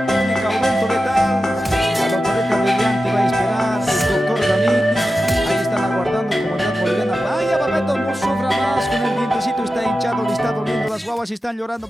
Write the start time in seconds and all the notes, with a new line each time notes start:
Already playing: C4 E4 G4
0.07 G2 E4 G4 C5 E5 G5, bombo low, shaker
0.35 C4 E4 G4 C5 E5 G5, bombo rim, bombo low, shaker
0.49 E4 C5 G5
0.62 G2 E4 G4 C5 E5 G5, bombo low, shaker
0.89 C4 E4 G4 C5 E5 G5, bombo rim, shaker
1.03 E4 C5 G5
1.16 G2 E4 G4 C5 E5 G5, bombo low, shaker
1.43 C4 E4 G4 C5 E5 G5, bombo rim, bombo low, shaker
1.57 E4 C5 G5, bombo low
1.70 E3 E4 G4 B4 E5 G5, bombo low, shaker
1.97 B3 E4 G4 B4 E5 G5
2.11 E4 B4 G5
2.24 B2 E4 G4 B4 E5 G5, bombo low, shaker
2.51 B3 E4 G4 B4 E5 G5, bombo rim, bombo low, shaker
2.65 E4 B4 G5
2.78 B2 E4 G4 B4 E5 G5, bombo low, shaker
3.04 B3 E4 G4 B4 E5 G5
3.19 E4 B4 G5
3.32 B2 E4 G4 B4 E5 G5, bombo low, shaker
3.59 B3 E4 G4 B4 E5 G5, bombo rim, bombo low, shaker
3.73 E4 B4 G5
3.86 D3 A4 D5 F#5, bombo low, shaker
4.13 A3 D4 F#4 A4 D5 F#5
4.27 D5 F#5
4.36 E5
4.41 A2 A4 D5 F#5, bombo low, shaker
4.67 A3 D4 F#4 A4 D5 F#5, bombo rim, bombo low, shaker
4.82 D5 F#5
4.95 E3 E4 G4 B4 E5 G5, bombo low, shaker
5.22 B3 E4 G4 B4 E5 G5, shaker
5.35 E4 B4 G5
5.49 B2 E4 G4 B4 E5 G5, bombo low, shaker
5.76 B3 E4 G4 B4 E5 G5, bombo rim, bombo low, shaker
5.91 E4 B4 G5
6.03 D3 A4 D5 F#5, bombo low
6.30 A3 D4 F#4 A4 D5 E5 F#5, bombo low
6.44 D5 F#5, bombo low
6.58 A2 A4 D5 F#5, bombo low
6.74 D5
6.85 A3 D4 F#4 A4 B4 D5 F#5
6.99 D5 F#5
7.12 C3 E4 G4 C5 E5 G5, bombo low
7.40 C4 E4 G4 C5 E5 G5, bombo low
7.53 E4 C5 G5, bombo low
7.67 G2 E4 G4 C5 E5 G5, bombo low
7.94 C4 E4 G4 C5 E5 G5
8.08 E4 C5 G5
8.22 G2 G4 B4 D5 G5 B5, bombo low
8.48 B3 D4 G4 B4 D5 E5 G5 B5, bombo low
8.62 B4 D5 B5, bombo low
8.76 D3 G4 B4 D5 G5 B5, bombo low
8.91 D5
9.03 B3 D4 G4 B4 D5 G5 B5
9.16 B4 D5 B5
9.30 E2 E4 G4 B4 E5 G5 B5, bombo low
9.57 B3 E4 G4 E5 G5 B5, bombo low
9.71 E4 E5 B5, bombo low
9.84 B2 E4 G4 E5 G5 B5, bombo low
10.10 B3 E4 G4 E5 G5 B5, bombo rim
10.24 E4 E5 B5
10.38 D3 A4 D5 F#5, bombo low
10.65 A3 D4 F#4 A4 D5 E5 F#5, bombo low
10.80 D5 F#5, bombo low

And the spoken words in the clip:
tiene Caudonto Betal. La doctoreta Lilian te va a esperar. El doctor también. Ahí están aguardando comunidad boliviana. Vaya, papeto, no sufra más con el dientecito. Está hinchado, le está doliendo. Las guaguas están llorando.